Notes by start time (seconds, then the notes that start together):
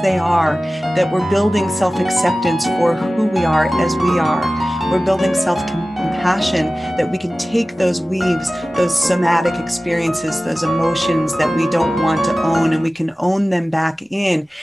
0.07 F#2 F#5
0.26 F5
0.46 D#3 A#3 D#4 D#5
0.83 D#3 A#3 D#4 F5
1.02 F#5
1.19 F#2 B5
1.57 F#3 A#3 C#4 A#5
1.93 F#3 A#3 C#4 G#5
2.05 F#5
2.17 B5
2.28 A#2 A#5
2.45 G#5
2.64 F#3 A#3 C#4 F#5
3.01 F#3 A#3 C#4
3.36 D#2 G#5
3.53 A#5
3.72 F#3 A#3 C4 C6
4.00 C#6
4.08 F#3 A#3 C4 D#6
4.25 C#6
4.42 D#2 C6
4.60 A#5
4.81 F3 A3 C4 A5
5.19 F3 A3 C4 C#5
5.37 D#5
5.56 C#2 G#5
5.96 F3 A#3 C#4 F#5
6.19 F5
6.39 D#2 F#3 A#3 C4 D#5
6.61 F#5
6.84 F2 F#5
7.30 F3 A#3 C#4 F5
7.77 F2 F3 A3 C4
8.21 A#1 F5 F6
8.47 D#5 D#6
8.62 A#3 C#4
8.74 C#5 C#6
9.02 F3 A#3 C#4 C5 C6
9.24 A#4 A#5
9.45 A#1 F5 F6
9.88 A3 F4
10.07 D#5 D#6
10.28 F3 A3 F4 F5 F6
10.56 D#6
10.65 A#1 C#5 C#6
10.83 C5 C6
11.02 A#3 F4 C#5 C#6
11.33 D#6
11.42 F3 A#3 F4 C5 C6
11.61 C#5 C#6
11.80 C#2 A#4 A#5
11.97 C5 C6
12.17 A#3 F4 C#5 C#6
12.37 D#5 D#6
12.55 F3 A#3 F4 F5 F6